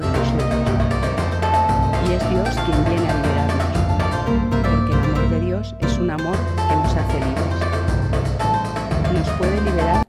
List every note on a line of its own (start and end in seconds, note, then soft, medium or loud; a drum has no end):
0.00 0.11 F2 medium
0.00 0.12 C3 medium
0.00 0.11 C4 medium
0.00 0.11 D4 medium
0.00 0.11 A4 medium
0.00 0.14 A4 soft
0.00 0.13 D5 soft
0.00 0.13 E5 medium
0.00 0.13 F5 medium
0.00 pandeiro medium
0.00 shaker medium
0.14 0.47 C2 medium
0.14 0.64 C3 medium
0.14 0.36 A#3 medium
0.14 0.27 D#4 medium
0.14 0.37 D#4 medium
0.14 0.37 G4 medium
0.14 0.27 A#4 medium
0.14 0.28 C5 medium
0.14 0.27 D#5 medium
0.14 0.39 F5 loud
0.14 pandeiro medium
0.14 tamborim medium
0.14 shaker medium
0.14 surdo medium
0.28 0.39 A#4 soft
0.28 0.40 C5 soft
0.28 0.40 D#5 soft
0.28 pandeiro soft
0.28 shaker soft
0.28 surdo soft
0.39 0.61 A#3 medium
0.39 0.62 D#4 medium
0.39 0.62 G4 medium
0.39 0.90 D#5 loud
0.39 muted cavaquinho stroke soft
0.39 pandeiro medium
0.39 shaker medium
0.51 0.63 C2 medium
0.51 0.78 A#4 medium
0.51 0.78 C5 medium
0.51 0.77 D#5 medium
0.51 pandeiro medium
0.51 tamborim medium
0.51 shaker medium
0.51 surdo soft
0.66 1.10 C2 medium
0.66 1.16 G2 medium
0.66 1.01 A#3 medium
0.66 1.01 D#4 medium
0.66 1.01 G4 medium
0.66 pandeiro medium
0.66 tamborim medium
0.66 shaker medium
0.66 surdo loud
0.80 0.90 A#4 soft
0.80 0.91 C5 soft
0.80 0.91 D#5 medium
0.80 pandeiro soft
0.80 tamborim medium
0.80 shaker soft
0.90 1.03 D#4 medium
0.90 1.03 A#4 medium
0.90 1.02 C5 medium
0.90 1.31 D5 medium
0.90 1.01 D#5 medium
0.90 pandeiro medium
0.90 shaker medium
1.02 1.51 D#3 medium
1.02 1.51 A3 medium
1.02 1.52 C4 medium
1.02 1.17 A#4 medium
1.02 1.16 C5 medium
1.02 1.15 D#5 medium
1.02 pandeiro medium
1.02 tamborim medium
1.02 shaker medium
1.02 surdo soft
1.17 1.62 F2 loud
1.17 1.67 F2 medium
1.17 1.29 F4 medium
1.17 1.30 A4 medium
1.17 1.30 C5 medium
1.17 1.30 D#5 medium
1.17 pandeiro medium
1.17 tamborim medium
1.17 shaker medium
1.17 surdo medium
1.31 1.55 A4 soft
1.31 1.37 C5 medium
1.31 1.54 C5 soft
1.31 1.53 D#5 soft
1.31 pandeiro soft
1.31 shaker soft
1.42 1.96 A4 loud
1.42 pandeiro medium
1.42 tamborim medium
1.54 1.90 D#3 medium
1.54 1.91 A3 medium
1.54 1.91 C4 medium
1.54 1.68 A4 medium
1.54 1.68 C5 medium
1.54 1.67 D#5 medium
1.54 pandeiro medium
1.54 tamborim medium
1.54 shaker medium
1.54 surdo soft
1.69 2.03 C2 medium
1.69 2.19 C3 medium
1.69 muted cavaquinho stroke soft
1.69 pandeiro medium
1.69 shaker medium
1.69 surdo loud
1.82 1.93 A4 soft
1.82 1.94 C5 soft
1.82 1.94 D#5 soft
1.82 pandeiro soft
1.82 shaker soft
1.93 2.11 D#3 medium
1.93 2.11 A3 medium
1.93 2.12 C4 medium
1.93 2.06 F4 medium
1.93 2.06 A4 medium
1.93 2.06 C5 medium
1.93 2.04 D#5 medium
1.93 2.06 F5 medium
1.93 pandeiro medium
1.93 tamborim medium
1.93 shaker medium
1.93 surdo soft
2.05 2.18 B1 medium
2.05 2.20 A4 soft
2.05 2.19 C5 soft
2.05 2.19 D#5 medium
2.05 2.45 E5 loud
2.05 pandeiro medium
2.05 shaker medium
2.20 2.54 A#1 medium
2.20 2.70 A#2 medium
2.20 2.36 F3 medium
2.20 2.36 A3 medium
2.20 2.36 D4 medium
2.20 2.33 A#4 medium
2.20 2.33 D5 medium
2.20 2.33 F5 medium
2.20 2.33 A5 medium
2.20 pandeiro medium
2.20 tamborim medium
2.20 shaker medium
2.20 surdo medium
2.35 2.46 D5 soft
2.35 2.47 F5 soft
2.35 2.46 A5 soft
2.35 pandeiro soft
2.35 shaker soft
2.35 surdo soft
2.45 2.81 F3 medium
2.45 2.81 A3 medium
2.45 2.81 D4 medium
2.45 2.51 G5 loud
2.45 muted cavaquinho stroke soft
2.45 pandeiro medium
2.45 shaker medium
2.57 2.69 A#1 medium
2.57 2.84 D5 medium
2.57 2.94 F5 medium
2.57 2.84 F5 medium
2.57 2.83 A5 medium
2.57 pandeiro medium
2.57 tamborim medium
2.57 shaker medium
2.57 surdo soft
2.72 3.16 A#1 medium
2.72 3.21 F2 medium
2.72 pandeiro medium
2.72 tamborim medium
2.72 shaker medium
2.72 surdo loud
2.85 3.20 F3 medium
2.85 3.21 A3 medium
2.85 3.21 D4 medium
2.85 2.95 D5 soft
2.85 2.96 F5 soft
2.85 2.97 A5 soft
2.85 pandeiro soft
2.85 tamborim medium
2.85 shaker soft
2.96 3.09 A#4 soft
2.96 3.09 D5 medium
2.96 3.11 E5 loud
2.96 3.08 F5 medium
2.96 3.07 A5 medium
2.96 pandeiro medium
2.96 shaker medium
3.08 3.50 C5 medium
3.08 3.23 D5 medium
3.08 3.22 F5 medium
3.08 3.22 A5 medium
3.08 pandeiro medium
3.08 tamborim medium
3.08 shaker medium
3.08 surdo soft
3.23 3.68 F2 loud
3.23 3.72 A#2 medium
3.23 3.45 F3 medium
3.23 3.45 A3 medium
3.23 3.46 D4 medium
3.23 3.35 A#4 medium
3.23 3.36 D5 medium
3.23 3.36 F5 medium
3.23 3.36 A5 medium
3.23 pandeiro medium
3.23 tamborim medium
3.23 shaker medium
3.23 surdo medium
3.37 3.60 D5 soft
3.37 3.59 F5 soft
3.37 3.58 A5 medium
3.37 pandeiro soft
3.37 shaker soft
3.47 3.73 F3 medium
3.47 3.73 A3 medium
3.47 3.73 D4 medium
3.47 3.60 D5 medium
3.47 pandeiro medium
3.47 tamborim medium
3.47 shaker medium
3.60 3.74 D5 medium
3.60 3.65 E5 medium
3.60 3.73 F5 medium
3.60 3.73 A5 medium
3.60 pandeiro medium
3.60 tamborim medium
3.60 shaker medium
3.60 surdo soft
3.74 4.24 F2 medium
3.74 4.09 F2 loud
3.74 4.00 F5 medium
3.74 muted cavaquinho stroke soft
3.74 pandeiro medium
3.74 shaker medium
3.74 surdo loud
3.88 4.23 F3 medium
3.88 4.23 A3 medium
3.88 4.23 D4 medium
3.88 3.99 D5 soft
3.88 4.00 F5 soft
3.88 4.01 A5 soft
3.88 pandeiro soft
3.88 shaker soft
4.00 4.12 A#4 medium
4.00 4.13 D5 medium
4.00 4.12 F5 medium
4.00 4.11 A5 medium
4.00 pandeiro medium
4.00 tamborim medium
4.00 surdo soft
4.11 4.24 A#1 medium
4.11 4.53 C5 medium
4.11 4.26 D5 soft
4.11 4.26 F5 soft
4.11 4.25 A5 medium
4.11 pandeiro medium
4.11 shaker medium
4.26 4.37 C2 medium
4.26 4.35 G3 loud
4.26 4.35 A#3 loud
4.26 4.35 C4 loud
4.26 4.35 A#4 medium
4.26 4.35 C5 medium
4.26 4.35 E5 medium
4.26 surdo loud
4.51 4.62 C2 medium
4.51 4.60 G3 loud
4.51 4.60 A#3 loud
4.51 4.61 C4 loud
4.51 4.60 A#4 medium
4.51 4.60 C5 medium
4.51 4.60 E5 medium
4.51 4.64 E5 medium
4.51 surdo loud
4.63 4.75 C2 medium
4.63 4.73 G3 medium
4.63 4.73 A#3 loud
4.63 4.73 C4 medium
4.63 4.73 A#4 medium
4.63 4.73 C5 medium
4.63 4.92 D5 medium
4.63 4.73 E5 loud
4.63 surdo medium
4.92 5.02 C2 medium
4.92 5.00 G3 medium
4.92 5.00 A#3 medium
4.92 5.00 C4 medium
4.92 5.00 A#4 medium
4.92 5.05 C5 medium
4.92 5.01 C5 medium
4.92 5.01 E5 medium
4.92 surdo loud
5.03 5.14 C2 medium
5.03 5.12 G3 medium
5.03 5.12 A#3 loud
5.03 5.12 C4 medium
5.03 5.12 A#4 medium
5.03 5.12 C5 medium
5.03 5.15 D5 medium
5.03 5.12 E5 medium
5.03 surdo medium
5.15 5.26 C2 medium
5.15 5.24 G3 medium
5.15 5.24 A#3 medium
5.15 5.24 C4 medium
5.15 5.25 A#4 medium
5.15 5.25 C5 loud
5.15 6.03 E5 medium
5.15 5.25 E5 medium
5.15 surdo loud
5.82 5.92 C2 loud
5.82 5.90 G3 medium
5.82 5.90 A#3 medium
5.82 5.90 C4 medium
5.82 5.90 A#4 medium
5.82 5.90 C5 medium
5.82 6.18 D5 medium
5.82 5.90 E5 medium
5.82 surdo loud
6.18 6.59 C5 loud
6.33 6.77 F2 loud
6.33 6.83 F3 medium
6.33 pandeiro medium
6.33 tamborim medium
6.33 shaker medium
6.33 surdo medium
6.47 pandeiro soft
6.47 shaker soft
6.47 surdo soft
6.58 7.06 A4 medium
6.58 pandeiro medium
6.58 shaker medium
6.70 7.06 C4 medium
6.70 7.06 E4 medium
6.70 7.06 A4 medium
6.70 pandeiro medium
6.70 tamborim medium
6.70 shaker medium
6.70 surdo soft
6.84 7.29 C2 medium
6.84 7.35 C3 medium
6.84 pandeiro medium
6.84 tamborim medium
6.84 shaker medium
6.84 surdo loud
6.99 pandeiro soft
6.99 tamborim medium
6.99 shaker soft
7.09 7.32 C4 medium
7.09 7.32 E4 soft
7.09 7.33 A4 medium
7.09 7.46 A#4 medium
7.09 pandeiro medium
7.09 shaker medium
7.22 pandeiro medium
7.22 tamborim medium
7.22 shaker medium
7.22 surdo soft
7.36 7.89 F2 loud
7.36 7.86 F3 medium
7.36 7.72 C4 medium
7.36 7.72 E4 medium
7.36 7.72 A4 medium
7.36 pandeiro medium
7.36 tamborim medium
7.36 shaker medium
7.36 surdo medium
7.50 7.62 C5 medium
7.50 pandeiro soft
7.50 shaker soft
7.61 7.76 D5 medium
7.61 pandeiro medium
7.61 tamborim medium
7.72 8.09 C4 medium
7.72 8.09 E4 medium
7.72 8.09 A4 medium
7.72 8.10 C5 medium
7.72 pandeiro medium
7.72 tamborim medium
7.72 shaker medium
7.72 surdo soft
7.88 8.10 C2 medium
7.88 8.37 C3 medium
7.88 pandeiro medium
7.88 shaker medium
7.88 surdo loud
8.02 pandeiro soft
8.02 shaker soft
8.13 8.36 C2 medium
8.13 8.29 C4 medium
8.13 8.29 E4 medium
8.13 8.29 A4 medium
8.13 pandeiro medium
8.13 tamborim medium
8.13 shaker medium
8.13 surdo soft
8.25 pandeiro medium
8.25 shaker medium
8.39 8.84 A1 loud
8.39 8.90 A2 medium
8.39 8.65 G3 medium
8.39 8.65 C4 medium
8.39 8.65 D#4 medium
8.39 8.52 A4 medium
8.39 pandeiro medium
8.39 tamborim medium
8.39 shaker medium
8.39 surdo medium
8.54 8.77 C5 medium
8.54 pandeiro soft
8.54 shaker soft
8.54 surdo soft
8.65 pandeiro medium
8.65 shaker medium
8.76 9.12 G3 medium
8.76 9.13 C4 medium
8.76 9.13 D#4 medium
8.76 9.01 E5 medium
8.76 pandeiro medium
8.76 tamborim medium
8.76 shaker medium
8.76 surdo soft
8.91 9.35 D#2 medium
8.91 9.41 A2 medium
8.91 pandeiro medium
8.91 tamborim medium
8.91 shaker medium
8.91 surdo loud
9.04 9.28 F5 medium
9.04 pandeiro soft
9.04 tamborim medium
9.04 shaker soft
9.16 9.32 G3 medium
9.16 9.32 C4 medium
9.16 9.32 D#4 medium
9.16 pandeiro medium
9.27 9.42 D#5 medium
9.27 pandeiro medium
9.27 tamborim medium
9.27 shaker medium
9.27 surdo soft
9.43 9.95 D2 loud
9.43 9.93 D3 medium
9.43 9.68 A3 medium
9.43 9.68 C4 medium
9.43 9.68 F#4 medium
9.43 9.56 D5 loud
9.43 pandeiro medium
9.43 tamborim medium
9.43 shaker medium
9.43 surdo medium
9.56 9.83 C5 medium
9.56 pandeiro soft
9.56 shaker soft
9.67 pandeiro medium
9.67 tamborim medium
9.67 shaker medium
9.79 10.03 A3 medium
9.79 10.03 C4 medium
9.79 10.03 F#4 medium
9.79 9.95 A4 medium
9.79 pandeiro medium
9.79 tamborim medium
9.79 shaker medium
9.79 surdo soft
9.94 10.03 A1 medium
9.94 10.03 A2 medium
9.94 10.03 D5 medium
9.94 pandeiro medium
9.94 shaker medium
9.94 surdo loud